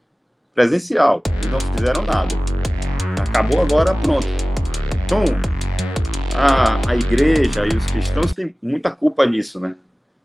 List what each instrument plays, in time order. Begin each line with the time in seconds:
1.25 detuned saw bass F#1, kick, closed hi-hat
1.43 closed hi-hat
1.60 closed hi-hat
1.78 kick, closed hi-hat
1.86 closed hi-hat
1.95 closed hi-hat
2.12 detuned saw bass F#1, kick, closed hi-hat
2.30 closed hi-hat
2.47 closed hi-hat
2.65 detuned saw bass F#1, kick, closed hi-hat
2.82 closed hi-hat
3.00 detuned saw bass F#2, closed hi-hat
3.17 detuned saw bass A1, kick, closed hi-hat
3.26 closed hi-hat
3.34 detuned saw bass A1, closed hi-hat
3.52 closed hi-hat
3.69 detuned saw bass A1, closed hi-hat
3.78 kick
3.87 detuned saw bass A1, closed hi-hat
4.04 detuned saw bass F#1, kick, closed hi-hat
4.22 closed hi-hat
4.39 closed hi-hat
4.57 kick, closed hi-hat
4.65 closed hi-hat
4.74 closed hi-hat
4.91 detuned saw bass F#1, kick, closed hi-hat
5.09 closed hi-hat
5.26 closed hi-hat
5.44 detuned saw bass F#1, kick, closed hi-hat
5.61 closed hi-hat
5.79 detuned saw bass F#2, closed hi-hat
5.96 detuned saw bass A1, kick, closed hi-hat
6.05 closed hi-hat
6.14 detuned saw bass F#1, closed hi-hat
6.31 closed hi-hat
6.48 detuned saw bass G1, closed hi-hat
6.57 kick
6.66 closed hi-hat
6.83 detuned saw bass F#1, kick, closed hi-hat
7.01 closed hi-hat
7.18 closed hi-hat
7.36 kick, closed hi-hat
7.44 closed hi-hat
7.53 closed hi-hat
7.71 detuned saw bass F#1, kick, closed hi-hat
7.88 closed hi-hat
8.05 closed hi-hat
8.23 detuned saw bass F#1, kick, closed hi-hat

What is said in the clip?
presencial, e não fizeram nada. Acabou agora, pronto. Então, a, a igreja e os cristãos têm muita culpa nisso, né?